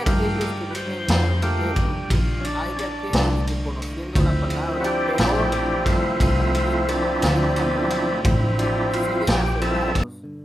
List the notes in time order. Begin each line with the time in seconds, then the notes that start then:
Already playing: G4
0.05 G2 A3 A#3 F4, kick, ride
0.41 ride
0.70 B4
0.75 C5, ride
1.08 F2, snare, ride
1.42 A3 A#3 F4 G4, ride
1.76 kick, ride
2.10 A#1 F4, kick, ride
2.40 C#4
2.45 D4, ride
2.76 C#4 D4, ride
3.13 C2, snare, ride
3.47 ride
3.82 ride
4.15 D2 F3 C4 E4, kick, ride
4.50 ride
4.80 D4 F#4, ride
4.85 G4
5.18 A#1 D4 G4, snare, ride
5.52 D4 G4, ride
5.85 A3 F4, kick, snare, ride
6.19 C2 A3 F4, kick, ride
6.54 A3 F4, ride
6.88 D4, ride
7.22 D2, snare, ride
7.56 ride
7.90 ride
8.25 A1 F3 C4 E4, kick, ride
8.59 D4, ride
8.93 F4, ride
9.27 A#1 G4, snare, ride
9.61 F3 C4 E4 A4, ride
9.95 kick, snare, ride